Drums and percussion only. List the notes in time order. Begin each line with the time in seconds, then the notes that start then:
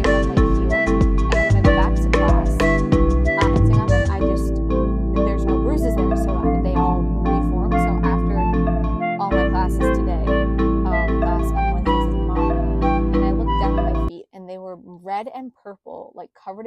0.04 finger snap, cross-stick, open hi-hat, high agogo, shaker
0.23 shaker
0.37 kick, high agogo, shaker
0.55 shaker
0.70 shaker
0.87 high agogo, shaker
1.01 kick, shaker
1.18 high agogo, shaker
1.32 finger snap, cross-stick, open hi-hat, shaker
1.50 mid tom, shaker
1.65 kick, high agogo, shaker
1.82 shaker
1.96 shaker
2.13 finger snap, cross-stick, high agogo, shaker
2.28 kick, low woodblock, shaker
2.46 shaker
2.60 finger snap, cross-stick, open hi-hat, high agogo, shaker
2.78 shaker
2.92 kick, high agogo, shaker
3.10 shaker
3.25 shaker
3.42 finger snap, cross-stick, mid tom, high agogo, shaker
3.56 kick, high tom, shaker
3.73 mid tom, high agogo, shaker
3.88 mid tom, open hi-hat, shaker
4.05 floor tom, shaker
4.21 high agogo
4.70 high agogo
5.16 high agogo
5.49 high agogo
5.98 high agogo
6.11 low woodblock
6.29 high agogo
6.76 high agogo
7.26 high agogo
7.72 high agogo
8.04 high agogo
8.54 high agogo
8.67 low woodblock
8.84 high agogo
9.32 high agogo
9.81 high agogo
10.27 high agogo
10.59 high agogo
11.08 high agogo
11.22 low woodblock
11.39 high agogo
11.87 high agogo
12.36 high agogo
12.50 low woodblock
12.82 high agogo
13.15 high agogo
13.64 high agogo
13.78 low woodblock
13.95 high agogo